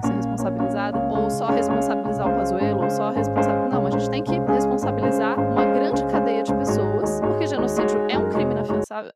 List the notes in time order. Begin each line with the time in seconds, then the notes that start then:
Already playing: F#5
0.03 A#1 A#3 C#4 F4 C#5
0.38 A#3 C#4 F4 C#5
0.58 A#3 C#4 F4 C#5
0.92 C#2 A#3 C#4 F4 C#5
1.13 C#2 G#3 C#4 F4 C#5
1.33 C#3
1.48 C#2 G#3 C#4 F4 C#5
1.60 F2
1.68 C#2 G#3 C#4 F4 C#5
2.03 C#2 G#3 C#4 F4 C#5
2.15 C2
2.24 C#2 G#3 C#4 F4 C5
2.59 G#1 G#3 C#4 F4 C5
2.80 C#3 G#3 C#4 F4 C5
3.15 G#1 G#3 C#4 F4 C5
3.36 G#3 C#4 F4 C5
3.71 C2 G#3 C#4 F4 C#5
3.91 A#1 G#3 C#4 F4 C5
4.26 C2 G#3 C#4 F4 C5
4.47 C#2 G#3 C#4 F4 G#4
4.81 G#1 G#3 C#4 F4 C5
5.01 C#3 G#3 C#4 F4 C5
5.36 G#1 G#3 C#4 F4 C5
5.56 G#3 C#4 F4 C5
5.75 muted fingered electric bass stroke
5.92 C#2 G#3 C#4 F4 C5
6.12 G#3 C#4 F4 C5
6.47 C#2 G#3 C#4 F4 C5
6.58 F#1
6.67 G#1 G#3 D#4 F#4 C#5
7.02 D#2 G#3 D#4 F#4 C#5
7.22 G#2 G#3 D#4 F#4 C#5
7.56 D#2 G#3 D#4 F#4 C#5
7.76 G#3 D#4 F#4 C#5
7.97 muted fingered electric bass stroke
8.11 F#2 G#3 D#4 F#4 A#4
8.33 F1 G#3 D#4 F#4 C#5
8.68 F#1 G#3 D#4 F#4 C#5